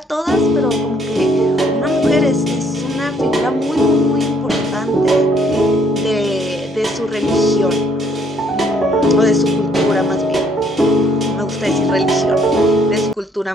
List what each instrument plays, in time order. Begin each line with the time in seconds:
0.27 upright piano F#2 C#3 A3 E4, open hi-hat
0.32 upright piano G#4
0.71 closed hi-hat
1.00 open hi-hat
1.15 upright piano C#3 F#3 D#4 F#4, open hi-hat
1.39 upright piano A4
1.58 upright piano C#5, cross-stick, closed hi-hat
1.82 upright piano D#5
1.87 open hi-hat
2.02 upright piano F#2 C#3 E3 A3 G#4, open hi-hat
2.46 closed hi-hat
2.74 open hi-hat
2.90 open hi-hat
3.18 upright piano D#3 C#4 F#4 A4
3.33 cross-stick, closed hi-hat
3.62 open hi-hat
3.75 upright piano F#2 C#3 A3, open hi-hat
3.80 upright piano E4 G#4
4.20 closed hi-hat
4.49 snare
4.64 open hi-hat
4.88 upright piano A4
4.92 upright piano C#3 F#3 D#4 F#4
5.08 upright piano C#5, cross-stick, closed hi-hat
5.32 upright piano D#5
5.37 open hi-hat
5.48 upright piano F#2 C#3, open hi-hat
5.54 upright piano A3 E4
5.59 upright piano G#4
5.96 closed hi-hat
6.24 open hi-hat
6.40 open hi-hat
6.84 cross-stick, closed hi-hat
7.12 open hi-hat
7.22 upright piano F#2 C#3
7.28 upright piano A3 E4, open hi-hat
7.33 upright piano G#4
7.71 closed hi-hat
8.00 open hi-hat
8.15 open hi-hat
8.38 upright piano A5
8.49 upright piano F#5
8.59 upright piano E5, cross-stick, closed hi-hat
8.71 upright piano D#5
8.81 upright piano C#5
8.93 upright piano A4
9.02 upright piano F#2 C#3 E3 A3 G#4, open hi-hat
9.46 closed hi-hat
9.74 upright piano D#3 C#4 F#4 A4, snare, open hi-hat
9.90 open hi-hat
10.14 upright piano D#5
10.34 upright piano C#5, cross-stick, closed hi-hat
10.57 upright piano A4
10.62 open hi-hat
10.77 upright piano F#2 C#3 A3 E4 G#4, open hi-hat
11.21 closed hi-hat
11.49 open hi-hat
11.65 upright piano C#3 F#3 D#4 F#4, open hi-hat
11.89 upright piano A5
12.01 upright piano F#5
12.08 upright piano E5, cross-stick, closed hi-hat
12.22 upright piano D#5
12.32 upright piano C#5
12.37 open hi-hat
12.43 upright piano A4
12.52 upright piano F#2 C#3 A3, open hi-hat
12.57 upright piano E4 G#4
12.96 closed hi-hat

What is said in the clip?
todas, pero como que una mujer es, es una figura muy, muy, muy importante de, de su religión, mm, o de su cultura más bien. No me gusta decir religión, de su cultura